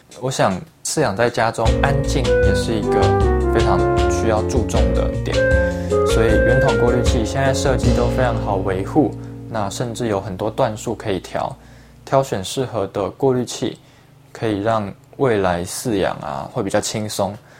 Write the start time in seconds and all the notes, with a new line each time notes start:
0.11 closed hi-hat
0.50 closed hi-hat
0.88 closed hi-hat
1.27 closed hi-hat
1.65 A#1 A#3 C#4 G#4 C5, kick, cross-stick, closed hi-hat
1.85 closed hi-hat
2.04 A#1, closed hi-hat
2.23 B3 F4 B4, kick, cross-stick, closed hi-hat
2.43 G1 G3, kick, closed hi-hat
2.62 closed hi-hat
2.82 B3 F4 G4, closed hi-hat
3.01 G2, kick, cross-stick, closed hi-hat
3.20 C2 C3 A#3 D#4 F#4, kick, closed hi-hat
3.24 F#4
3.40 F4, closed hi-hat
3.59 C2, cross-stick, closed hi-hat
3.78 C#4 D#4 A4, kick, closed hi-hat
3.97 F2 F3, kick, cross-stick, closed hi-hat
4.17 closed hi-hat
4.36 C#4 D#4 A4, closed hi-hat
4.55 F2, kick, closed hi-hat
4.74 A#1 A#3 C#4 G#4 C5, kick, cross-stick, closed hi-hat
4.95 closed hi-hat
5.13 A#1, closed hi-hat
5.32 C#4 G#4 C5, kick, cross-stick, closed hi-hat
5.51 F2 F3, kick, closed hi-hat
5.71 closed hi-hat
5.90 C#4 G#4 C5, closed hi-hat
6.09 A#1 A#4, kick, cross-stick, closed hi-hat
6.28 A#1 A#3 C#4 G#4 C5, kick, closed hi-hat
6.49 closed hi-hat
6.67 A#1 A#4, cross-stick, closed hi-hat
6.87 C#4 G#4 C5, kick, closed hi-hat
7.06 F2 F3, kick, cross-stick, closed hi-hat
7.25 closed hi-hat
7.45 C#4 G#4 C5, closed hi-hat
7.64 A#1, kick, closed hi-hat
7.82 A#1 A#3 C#4, kick, crash
7.87 G#4 C5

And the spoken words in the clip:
我想饲养在家中安静也是一个非常需要注重的点。所以圆筒过滤器现在设计都非常好维护，那甚至有很多段数可以调，挑选适合的过滤器。可以让未来饲养啊会比较轻松，